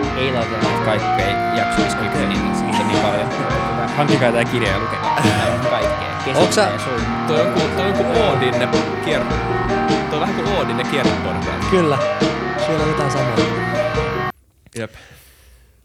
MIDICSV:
0, 0, Header, 1, 8, 480
1, 0, Start_track
1, 0, Tempo, 579710
1, 25, Time_signature, 4, 2, 24, 8
1, 11844, End_track
2, 0, Start_track
2, 0, Title_t, "Upright piano"
2, 0, Program_c, 0, 0
2, 32, Note_on_c, 0, 77, 72
2, 332, Note_off_c, 0, 77, 0
2, 2232, Note_on_c, 0, 81, 63
2, 2266, Note_on_c, 0, 82, 91
2, 2273, Note_off_c, 0, 81, 0
2, 2417, Note_off_c, 0, 82, 0
2, 2426, Note_on_c, 0, 78, 78
2, 2577, Note_off_c, 0, 78, 0
2, 2583, Note_on_c, 0, 75, 83
2, 2734, Note_on_c, 0, 73, 79
2, 2735, Note_off_c, 0, 75, 0
2, 2871, Note_on_c, 0, 72, 65
2, 2890, Note_off_c, 0, 73, 0
2, 2906, Note_off_c, 0, 72, 0
2, 2914, Note_on_c, 0, 73, 99
2, 3210, Note_off_c, 0, 73, 0
2, 4153, Note_on_c, 0, 81, 72
2, 4192, Note_on_c, 0, 82, 103
2, 4193, Note_off_c, 0, 81, 0
2, 4339, Note_off_c, 0, 82, 0
2, 4347, Note_on_c, 0, 78, 70
2, 4497, Note_off_c, 0, 78, 0
2, 4510, Note_on_c, 0, 75, 94
2, 4655, Note_off_c, 0, 75, 0
2, 4668, Note_on_c, 0, 75, 91
2, 4789, Note_on_c, 0, 74, 68
2, 4817, Note_off_c, 0, 75, 0
2, 4825, Note_off_c, 0, 74, 0
2, 4832, Note_on_c, 0, 75, 85
2, 5129, Note_off_c, 0, 75, 0
2, 6073, Note_on_c, 0, 74, 73
2, 6107, Note_on_c, 0, 75, 110
2, 6113, Note_off_c, 0, 74, 0
2, 6257, Note_off_c, 0, 75, 0
2, 6271, Note_on_c, 0, 70, 74
2, 6419, Note_off_c, 0, 70, 0
2, 6429, Note_on_c, 0, 66, 84
2, 6552, Note_on_c, 0, 74, 66
2, 6578, Note_off_c, 0, 66, 0
2, 6591, Note_on_c, 0, 75, 89
2, 6592, Note_off_c, 0, 74, 0
2, 6739, Note_off_c, 0, 75, 0
2, 6741, Note_on_c, 0, 70, 100
2, 6894, Note_off_c, 0, 70, 0
2, 6900, Note_on_c, 0, 66, 84
2, 7054, Note_off_c, 0, 66, 0
2, 7058, Note_on_c, 0, 75, 86
2, 7213, Note_off_c, 0, 75, 0
2, 7222, Note_on_c, 0, 70, 83
2, 7375, Note_off_c, 0, 70, 0
2, 7380, Note_on_c, 0, 66, 78
2, 7504, Note_on_c, 0, 74, 60
2, 7534, Note_off_c, 0, 66, 0
2, 7543, Note_on_c, 0, 75, 91
2, 7546, Note_off_c, 0, 74, 0
2, 7696, Note_off_c, 0, 75, 0
2, 7702, Note_on_c, 0, 70, 71
2, 7855, Note_off_c, 0, 70, 0
2, 7864, Note_on_c, 0, 66, 89
2, 8017, Note_off_c, 0, 66, 0
2, 8024, Note_on_c, 0, 63, 83
2, 8025, Note_on_c, 0, 67, 105
2, 8950, Note_off_c, 0, 63, 0
2, 8954, Note_off_c, 0, 67, 0
2, 9910, Note_on_c, 0, 74, 77
2, 9948, Note_on_c, 0, 75, 95
2, 9952, Note_off_c, 0, 74, 0
2, 10100, Note_off_c, 0, 75, 0
2, 10110, Note_on_c, 0, 70, 79
2, 10261, Note_off_c, 0, 70, 0
2, 10278, Note_on_c, 0, 66, 85
2, 10397, Note_on_c, 0, 74, 64
2, 10426, Note_off_c, 0, 66, 0
2, 10437, Note_off_c, 0, 74, 0
2, 10438, Note_on_c, 0, 75, 92
2, 10585, Note_on_c, 0, 70, 86
2, 10586, Note_off_c, 0, 75, 0
2, 10739, Note_off_c, 0, 70, 0
2, 10745, Note_on_c, 0, 66, 83
2, 10899, Note_off_c, 0, 66, 0
2, 10907, Note_on_c, 0, 75, 80
2, 11061, Note_off_c, 0, 75, 0
2, 11071, Note_on_c, 0, 70, 89
2, 11223, Note_off_c, 0, 70, 0
2, 11231, Note_on_c, 0, 66, 91
2, 11359, Note_on_c, 0, 74, 67
2, 11383, Note_off_c, 0, 66, 0
2, 11397, Note_on_c, 0, 75, 99
2, 11399, Note_off_c, 0, 74, 0
2, 11546, Note_off_c, 0, 75, 0
2, 11563, Note_on_c, 0, 70, 89
2, 11709, Note_off_c, 0, 70, 0
2, 11715, Note_on_c, 0, 66, 82
2, 11844, Note_off_c, 0, 66, 0
2, 11844, End_track
3, 0, Start_track
3, 0, Title_t, "Harmonica"
3, 0, Program_c, 1, 22
3, 534, Note_on_c, 1, 65, 63
3, 534, Note_on_c, 1, 67, 63
3, 534, Note_on_c, 1, 70, 90
3, 599, Note_off_c, 1, 65, 0
3, 601, Note_off_c, 1, 67, 0
3, 684, Note_on_c, 1, 73, 81
3, 696, Note_off_c, 1, 70, 0
3, 828, Note_off_c, 1, 73, 0
3, 844, Note_on_c, 1, 78, 73
3, 988, Note_off_c, 1, 78, 0
3, 997, Note_on_c, 1, 77, 88
3, 1918, Note_off_c, 1, 77, 0
3, 11844, End_track
4, 0, Start_track
4, 0, Title_t, "Reed electric piano"
4, 0, Program_c, 2, 4
4, 1767, Note_on_c, 2, 55, 70
4, 1769, Note_on_c, 2, 61, 59
4, 1773, Note_on_c, 2, 63, 61
4, 1774, Note_on_c, 2, 65, 70
4, 2382, Note_off_c, 2, 55, 0
4, 2383, Note_off_c, 2, 61, 0
4, 2385, Note_off_c, 2, 63, 0
4, 2385, Note_off_c, 2, 65, 0
4, 11844, End_track
5, 0, Start_track
5, 0, Title_t, "Overdriven electric guitar"
5, 0, Program_c, 3, 29
5, 24, Note_on_c, 3, 46, 73
5, 28, Note_on_c, 3, 53, 81
5, 306, Note_off_c, 3, 46, 0
5, 308, Note_off_c, 3, 53, 0
5, 333, Note_on_c, 3, 46, 67
5, 337, Note_on_c, 3, 53, 72
5, 484, Note_off_c, 3, 46, 0
5, 486, Note_off_c, 3, 53, 0
5, 499, Note_on_c, 3, 46, 81
5, 504, Note_on_c, 3, 55, 90
5, 782, Note_off_c, 3, 46, 0
5, 785, Note_off_c, 3, 55, 0
5, 812, Note_on_c, 3, 46, 71
5, 817, Note_on_c, 3, 53, 79
5, 963, Note_off_c, 3, 46, 0
5, 965, Note_off_c, 3, 53, 0
5, 979, Note_on_c, 3, 46, 70
5, 983, Note_on_c, 3, 53, 72
5, 1262, Note_off_c, 3, 46, 0
5, 1264, Note_off_c, 3, 53, 0
5, 1295, Note_on_c, 3, 46, 65
5, 1303, Note_on_c, 3, 53, 74
5, 1444, Note_off_c, 3, 46, 0
5, 1448, Note_off_c, 3, 53, 0
5, 1464, Note_on_c, 3, 46, 81
5, 1467, Note_on_c, 3, 55, 89
5, 1744, Note_off_c, 3, 46, 0
5, 1745, Note_off_c, 3, 55, 0
5, 1772, Note_on_c, 3, 46, 63
5, 1776, Note_on_c, 3, 53, 69
5, 1921, Note_off_c, 3, 46, 0
5, 1924, Note_off_c, 3, 53, 0
5, 1938, Note_on_c, 3, 39, 71
5, 1941, Note_on_c, 3, 46, 78
5, 2221, Note_off_c, 3, 39, 0
5, 2222, Note_off_c, 3, 46, 0
5, 2255, Note_on_c, 3, 39, 72
5, 2259, Note_on_c, 3, 46, 80
5, 2403, Note_off_c, 3, 39, 0
5, 2405, Note_off_c, 3, 46, 0
5, 2417, Note_on_c, 3, 39, 75
5, 2420, Note_on_c, 3, 48, 84
5, 2700, Note_off_c, 3, 39, 0
5, 2701, Note_off_c, 3, 48, 0
5, 2734, Note_on_c, 3, 39, 75
5, 2736, Note_on_c, 3, 46, 70
5, 2882, Note_off_c, 3, 39, 0
5, 2883, Note_off_c, 3, 46, 0
5, 2896, Note_on_c, 3, 39, 73
5, 2902, Note_on_c, 3, 46, 77
5, 3179, Note_off_c, 3, 39, 0
5, 3182, Note_off_c, 3, 46, 0
5, 3208, Note_on_c, 3, 39, 66
5, 3214, Note_on_c, 3, 46, 74
5, 3358, Note_off_c, 3, 39, 0
5, 3361, Note_off_c, 3, 46, 0
5, 3376, Note_on_c, 3, 39, 76
5, 3380, Note_on_c, 3, 48, 89
5, 3658, Note_off_c, 3, 39, 0
5, 3660, Note_off_c, 3, 48, 0
5, 3692, Note_on_c, 3, 39, 62
5, 3698, Note_on_c, 3, 46, 76
5, 3840, Note_off_c, 3, 39, 0
5, 3843, Note_off_c, 3, 46, 0
5, 3858, Note_on_c, 3, 44, 74
5, 3865, Note_on_c, 3, 51, 81
5, 4140, Note_off_c, 3, 44, 0
5, 4143, Note_off_c, 3, 51, 0
5, 4171, Note_on_c, 3, 44, 66
5, 4176, Note_on_c, 3, 51, 79
5, 4320, Note_off_c, 3, 44, 0
5, 4322, Note_off_c, 3, 51, 0
5, 4336, Note_on_c, 3, 44, 77
5, 4339, Note_on_c, 3, 53, 92
5, 4619, Note_off_c, 3, 44, 0
5, 4619, Note_off_c, 3, 53, 0
5, 4648, Note_on_c, 3, 44, 76
5, 4651, Note_on_c, 3, 51, 87
5, 4798, Note_off_c, 3, 44, 0
5, 4800, Note_off_c, 3, 51, 0
5, 4817, Note_on_c, 3, 44, 75
5, 4822, Note_on_c, 3, 51, 74
5, 5099, Note_off_c, 3, 44, 0
5, 5101, Note_off_c, 3, 51, 0
5, 5128, Note_on_c, 3, 44, 71
5, 5134, Note_on_c, 3, 51, 77
5, 5278, Note_off_c, 3, 44, 0
5, 5281, Note_off_c, 3, 51, 0
5, 5296, Note_on_c, 3, 44, 79
5, 5300, Note_on_c, 3, 53, 93
5, 5578, Note_off_c, 3, 44, 0
5, 5580, Note_off_c, 3, 53, 0
5, 5613, Note_on_c, 3, 44, 73
5, 5615, Note_on_c, 3, 51, 80
5, 5761, Note_off_c, 3, 44, 0
5, 5762, Note_off_c, 3, 51, 0
5, 5780, Note_on_c, 3, 39, 75
5, 5783, Note_on_c, 3, 46, 87
5, 6061, Note_off_c, 3, 39, 0
5, 6062, Note_off_c, 3, 46, 0
5, 6091, Note_on_c, 3, 39, 75
5, 6095, Note_on_c, 3, 46, 77
5, 6240, Note_off_c, 3, 39, 0
5, 6242, Note_off_c, 3, 46, 0
5, 6253, Note_on_c, 3, 39, 78
5, 6259, Note_on_c, 3, 48, 97
5, 6537, Note_off_c, 3, 39, 0
5, 6540, Note_off_c, 3, 48, 0
5, 6569, Note_on_c, 3, 39, 71
5, 6573, Note_on_c, 3, 46, 81
5, 6719, Note_off_c, 3, 39, 0
5, 6721, Note_off_c, 3, 46, 0
5, 6730, Note_on_c, 3, 39, 80
5, 6735, Note_on_c, 3, 46, 83
5, 7016, Note_off_c, 3, 39, 0
5, 7019, Note_off_c, 3, 46, 0
5, 7049, Note_on_c, 3, 39, 68
5, 7051, Note_on_c, 3, 46, 86
5, 7199, Note_off_c, 3, 39, 0
5, 7201, Note_off_c, 3, 46, 0
5, 7215, Note_on_c, 3, 39, 78
5, 7219, Note_on_c, 3, 48, 85
5, 7499, Note_off_c, 3, 39, 0
5, 7501, Note_off_c, 3, 48, 0
5, 7532, Note_on_c, 3, 39, 67
5, 7534, Note_on_c, 3, 46, 74
5, 7681, Note_off_c, 3, 39, 0
5, 7682, Note_off_c, 3, 46, 0
5, 7693, Note_on_c, 3, 39, 73
5, 7698, Note_on_c, 3, 46, 79
5, 7978, Note_off_c, 3, 39, 0
5, 7981, Note_off_c, 3, 46, 0
5, 8011, Note_on_c, 3, 39, 69
5, 8014, Note_on_c, 3, 46, 82
5, 8161, Note_off_c, 3, 39, 0
5, 8163, Note_off_c, 3, 46, 0
5, 8174, Note_on_c, 3, 39, 80
5, 8176, Note_on_c, 3, 48, 85
5, 8459, Note_off_c, 3, 39, 0
5, 8460, Note_off_c, 3, 48, 0
5, 8487, Note_on_c, 3, 39, 78
5, 8494, Note_on_c, 3, 46, 77
5, 8640, Note_off_c, 3, 39, 0
5, 8643, Note_off_c, 3, 46, 0
5, 8657, Note_on_c, 3, 39, 75
5, 8659, Note_on_c, 3, 46, 83
5, 8941, Note_off_c, 3, 39, 0
5, 8942, Note_off_c, 3, 46, 0
5, 8974, Note_on_c, 3, 39, 73
5, 8977, Note_on_c, 3, 46, 77
5, 9124, Note_off_c, 3, 39, 0
5, 9125, Note_off_c, 3, 46, 0
5, 9137, Note_on_c, 3, 39, 73
5, 9142, Note_on_c, 3, 48, 81
5, 9422, Note_off_c, 3, 39, 0
5, 9424, Note_off_c, 3, 48, 0
5, 9455, Note_on_c, 3, 39, 71
5, 9456, Note_on_c, 3, 46, 72
5, 9604, Note_off_c, 3, 39, 0
5, 9605, Note_off_c, 3, 46, 0
5, 9615, Note_on_c, 3, 44, 70
5, 9620, Note_on_c, 3, 51, 82
5, 9901, Note_off_c, 3, 44, 0
5, 9904, Note_off_c, 3, 51, 0
5, 9935, Note_on_c, 3, 44, 67
5, 9937, Note_on_c, 3, 51, 75
5, 10085, Note_off_c, 3, 44, 0
5, 10086, Note_off_c, 3, 51, 0
5, 10103, Note_on_c, 3, 44, 87
5, 10108, Note_on_c, 3, 53, 92
5, 10385, Note_off_c, 3, 44, 0
5, 10388, Note_off_c, 3, 53, 0
5, 10419, Note_on_c, 3, 44, 67
5, 10425, Note_on_c, 3, 51, 80
5, 10567, Note_off_c, 3, 44, 0
5, 10570, Note_off_c, 3, 51, 0
5, 10593, Note_on_c, 3, 44, 64
5, 10595, Note_on_c, 3, 51, 80
5, 10871, Note_off_c, 3, 44, 0
5, 10872, Note_off_c, 3, 51, 0
5, 10900, Note_on_c, 3, 44, 63
5, 10906, Note_on_c, 3, 51, 78
5, 11048, Note_off_c, 3, 44, 0
5, 11051, Note_off_c, 3, 51, 0
5, 11067, Note_on_c, 3, 44, 76
5, 11070, Note_on_c, 3, 53, 98
5, 11348, Note_off_c, 3, 44, 0
5, 11349, Note_off_c, 3, 53, 0
5, 11377, Note_on_c, 3, 44, 64
5, 11383, Note_on_c, 3, 51, 72
5, 11527, Note_off_c, 3, 44, 0
5, 11530, Note_off_c, 3, 51, 0
5, 11544, Note_on_c, 3, 44, 71
5, 11548, Note_on_c, 3, 51, 88
5, 11827, Note_off_c, 3, 44, 0
5, 11829, Note_off_c, 3, 51, 0
5, 11844, End_track
6, 0, Start_track
6, 0, Title_t, "Fingered electric bass"
6, 0, Program_c, 4, 33
6, 25, Note_on_c, 4, 29, 74
6, 489, Note_off_c, 4, 29, 0
6, 503, Note_on_c, 4, 34, 91
6, 967, Note_off_c, 4, 34, 0
6, 984, Note_on_c, 4, 32, 75
6, 1274, Note_off_c, 4, 32, 0
6, 1466, Note_on_c, 4, 36, 77
6, 1927, Note_off_c, 4, 36, 0
6, 1943, Note_on_c, 4, 39, 79
6, 2406, Note_off_c, 4, 39, 0
6, 2421, Note_on_c, 4, 37, 92
6, 2711, Note_off_c, 4, 37, 0
6, 2898, Note_on_c, 4, 36, 84
6, 3189, Note_off_c, 4, 36, 0
6, 3380, Note_on_c, 4, 34, 82
6, 3843, Note_off_c, 4, 34, 0
6, 3857, Note_on_c, 4, 32, 75
6, 4322, Note_off_c, 4, 32, 0
6, 4340, Note_on_c, 4, 29, 96
6, 4630, Note_off_c, 4, 29, 0
6, 4816, Note_on_c, 4, 30, 82
6, 5281, Note_off_c, 4, 30, 0
6, 5294, Note_on_c, 4, 32, 92
6, 5761, Note_off_c, 4, 32, 0
6, 5780, Note_on_c, 4, 27, 75
6, 6244, Note_off_c, 4, 27, 0
6, 6257, Note_on_c, 4, 29, 94
6, 6723, Note_off_c, 4, 29, 0
6, 6741, Note_on_c, 4, 31, 82
6, 7205, Note_off_c, 4, 31, 0
6, 7217, Note_on_c, 4, 32, 93
6, 7509, Note_off_c, 4, 32, 0
6, 7701, Note_on_c, 4, 34, 78
6, 8166, Note_off_c, 4, 34, 0
6, 8176, Note_on_c, 4, 37, 95
6, 8643, Note_off_c, 4, 37, 0
6, 8660, Note_on_c, 4, 39, 87
6, 9126, Note_off_c, 4, 39, 0
6, 9140, Note_on_c, 4, 41, 79
6, 9607, Note_off_c, 4, 41, 0
6, 9622, Note_on_c, 4, 44, 81
6, 10088, Note_off_c, 4, 44, 0
6, 10103, Note_on_c, 4, 37, 91
6, 10569, Note_off_c, 4, 37, 0
6, 10583, Note_on_c, 4, 36, 80
6, 11049, Note_off_c, 4, 36, 0
6, 11064, Note_on_c, 4, 34, 88
6, 11530, Note_off_c, 4, 34, 0
6, 11546, Note_on_c, 4, 36, 81
6, 11844, Note_off_c, 4, 36, 0
6, 11844, End_track
7, 0, Start_track
7, 0, Title_t, "Muted fingered electric bass strokes"
7, 1300, Note_on_c, 9, 29, 36
7, 1383, Note_off_c, 9, 29, 0
7, 2735, Note_on_c, 9, 29, 36
7, 2818, Note_off_c, 9, 29, 0
7, 3214, Note_on_c, 9, 29, 37
7, 3297, Note_off_c, 9, 29, 0
7, 7530, Note_on_c, 9, 29, 39
7, 7612, Note_off_c, 9, 29, 0
7, 11844, End_track
8, 0, Start_track
8, 0, Title_t, "Drums"
8, 24, Note_on_c, 9, 42, 75
8, 25, Note_on_c, 9, 36, 101
8, 107, Note_off_c, 9, 42, 0
8, 108, Note_off_c, 9, 36, 0
8, 341, Note_on_c, 9, 42, 59
8, 424, Note_off_c, 9, 42, 0
8, 503, Note_on_c, 9, 42, 70
8, 513, Note_on_c, 9, 38, 90
8, 586, Note_off_c, 9, 42, 0
8, 596, Note_off_c, 9, 38, 0
8, 816, Note_on_c, 9, 42, 59
8, 826, Note_on_c, 9, 38, 33
8, 899, Note_off_c, 9, 42, 0
8, 909, Note_off_c, 9, 38, 0
8, 983, Note_on_c, 9, 36, 97
8, 983, Note_on_c, 9, 42, 73
8, 1066, Note_off_c, 9, 36, 0
8, 1066, Note_off_c, 9, 42, 0
8, 1294, Note_on_c, 9, 42, 66
8, 1377, Note_off_c, 9, 42, 0
8, 1461, Note_on_c, 9, 42, 86
8, 1471, Note_on_c, 9, 38, 97
8, 1543, Note_off_c, 9, 42, 0
8, 1553, Note_off_c, 9, 38, 0
8, 1773, Note_on_c, 9, 42, 63
8, 1775, Note_on_c, 9, 36, 72
8, 1856, Note_off_c, 9, 42, 0
8, 1858, Note_off_c, 9, 36, 0
8, 1940, Note_on_c, 9, 42, 80
8, 1941, Note_on_c, 9, 36, 100
8, 2022, Note_off_c, 9, 42, 0
8, 2024, Note_off_c, 9, 36, 0
8, 2255, Note_on_c, 9, 42, 58
8, 2338, Note_off_c, 9, 42, 0
8, 2420, Note_on_c, 9, 42, 73
8, 2430, Note_on_c, 9, 38, 100
8, 2503, Note_off_c, 9, 42, 0
8, 2513, Note_off_c, 9, 38, 0
8, 2735, Note_on_c, 9, 42, 55
8, 2745, Note_on_c, 9, 38, 29
8, 2818, Note_off_c, 9, 42, 0
8, 2828, Note_off_c, 9, 38, 0
8, 2897, Note_on_c, 9, 42, 70
8, 2898, Note_on_c, 9, 36, 101
8, 2980, Note_off_c, 9, 42, 0
8, 2981, Note_off_c, 9, 36, 0
8, 3207, Note_on_c, 9, 42, 57
8, 3290, Note_off_c, 9, 42, 0
8, 3375, Note_on_c, 9, 42, 74
8, 3384, Note_on_c, 9, 38, 109
8, 3457, Note_off_c, 9, 42, 0
8, 3467, Note_off_c, 9, 38, 0
8, 3689, Note_on_c, 9, 42, 58
8, 3772, Note_off_c, 9, 42, 0
8, 3852, Note_on_c, 9, 42, 82
8, 3856, Note_on_c, 9, 36, 111
8, 3935, Note_off_c, 9, 42, 0
8, 3939, Note_off_c, 9, 36, 0
8, 4166, Note_on_c, 9, 42, 62
8, 4249, Note_off_c, 9, 42, 0
8, 4332, Note_on_c, 9, 42, 75
8, 4342, Note_on_c, 9, 38, 103
8, 4414, Note_off_c, 9, 42, 0
8, 4424, Note_off_c, 9, 38, 0
8, 4652, Note_on_c, 9, 42, 63
8, 4735, Note_off_c, 9, 42, 0
8, 4815, Note_on_c, 9, 42, 77
8, 4816, Note_on_c, 9, 36, 97
8, 4898, Note_off_c, 9, 42, 0
8, 4899, Note_off_c, 9, 36, 0
8, 5130, Note_on_c, 9, 42, 65
8, 5212, Note_off_c, 9, 42, 0
8, 5295, Note_on_c, 9, 42, 83
8, 5305, Note_on_c, 9, 38, 109
8, 5378, Note_off_c, 9, 42, 0
8, 5388, Note_off_c, 9, 38, 0
8, 5614, Note_on_c, 9, 42, 65
8, 5697, Note_off_c, 9, 42, 0
8, 5775, Note_on_c, 9, 42, 85
8, 5778, Note_on_c, 9, 36, 99
8, 5858, Note_off_c, 9, 42, 0
8, 5861, Note_off_c, 9, 36, 0
8, 6094, Note_on_c, 9, 42, 63
8, 6177, Note_off_c, 9, 42, 0
8, 6261, Note_on_c, 9, 42, 77
8, 6271, Note_on_c, 9, 38, 100
8, 6344, Note_off_c, 9, 42, 0
8, 6354, Note_off_c, 9, 38, 0
8, 6578, Note_on_c, 9, 42, 59
8, 6661, Note_off_c, 9, 42, 0
8, 6742, Note_on_c, 9, 36, 96
8, 6745, Note_on_c, 9, 42, 76
8, 6824, Note_off_c, 9, 36, 0
8, 6827, Note_off_c, 9, 42, 0
8, 7058, Note_on_c, 9, 42, 57
8, 7141, Note_off_c, 9, 42, 0
8, 7225, Note_on_c, 9, 42, 79
8, 7235, Note_on_c, 9, 38, 109
8, 7308, Note_off_c, 9, 42, 0
8, 7317, Note_off_c, 9, 38, 0
8, 7540, Note_on_c, 9, 42, 58
8, 7623, Note_off_c, 9, 42, 0
8, 7702, Note_on_c, 9, 36, 109
8, 7703, Note_on_c, 9, 42, 79
8, 7785, Note_off_c, 9, 36, 0
8, 7786, Note_off_c, 9, 42, 0
8, 8021, Note_on_c, 9, 42, 56
8, 8104, Note_off_c, 9, 42, 0
8, 8180, Note_on_c, 9, 42, 67
8, 8190, Note_on_c, 9, 38, 99
8, 8263, Note_off_c, 9, 42, 0
8, 8273, Note_off_c, 9, 38, 0
8, 8494, Note_on_c, 9, 42, 57
8, 8577, Note_off_c, 9, 42, 0
8, 8658, Note_on_c, 9, 42, 78
8, 8660, Note_on_c, 9, 36, 97
8, 8741, Note_off_c, 9, 42, 0
8, 8743, Note_off_c, 9, 36, 0
8, 8974, Note_on_c, 9, 42, 62
8, 9057, Note_off_c, 9, 42, 0
8, 9135, Note_on_c, 9, 42, 82
8, 9145, Note_on_c, 9, 38, 108
8, 9218, Note_off_c, 9, 42, 0
8, 9228, Note_off_c, 9, 38, 0
8, 9451, Note_on_c, 9, 42, 62
8, 9454, Note_on_c, 9, 36, 76
8, 9534, Note_off_c, 9, 42, 0
8, 9537, Note_off_c, 9, 36, 0
8, 9619, Note_on_c, 9, 42, 92
8, 9621, Note_on_c, 9, 36, 105
8, 9702, Note_off_c, 9, 42, 0
8, 9704, Note_off_c, 9, 36, 0
8, 9939, Note_on_c, 9, 42, 66
8, 10021, Note_off_c, 9, 42, 0
8, 10102, Note_on_c, 9, 42, 78
8, 10112, Note_on_c, 9, 38, 104
8, 10184, Note_off_c, 9, 42, 0
8, 10194, Note_off_c, 9, 38, 0
8, 10418, Note_on_c, 9, 42, 63
8, 10500, Note_off_c, 9, 42, 0
8, 10580, Note_on_c, 9, 42, 79
8, 10583, Note_on_c, 9, 36, 97
8, 10662, Note_off_c, 9, 42, 0
8, 10666, Note_off_c, 9, 36, 0
8, 10898, Note_on_c, 9, 42, 62
8, 10981, Note_off_c, 9, 42, 0
8, 11064, Note_on_c, 9, 42, 78
8, 11074, Note_on_c, 9, 38, 105
8, 11147, Note_off_c, 9, 42, 0
8, 11157, Note_off_c, 9, 38, 0
8, 11382, Note_on_c, 9, 42, 60
8, 11465, Note_off_c, 9, 42, 0
8, 11545, Note_on_c, 9, 36, 107
8, 11545, Note_on_c, 9, 42, 80
8, 11628, Note_off_c, 9, 36, 0
8, 11628, Note_off_c, 9, 42, 0
8, 11844, End_track
0, 0, End_of_file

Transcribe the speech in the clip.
Ei laiteta näitä kaikkea jaksodescriptioniin, okay. niitä on niin paljon, mutta tota, hankkikaa tämä kirja ja lukekaa. Täällä on kaikkea. Kesittää, soinnut. Toi on kuin, toi on kuin Joo. Oodin ne kier... Toi on vähän kuin Oodin ne kierreportaat. Kyllä, siellä on jotain samoja. Jep.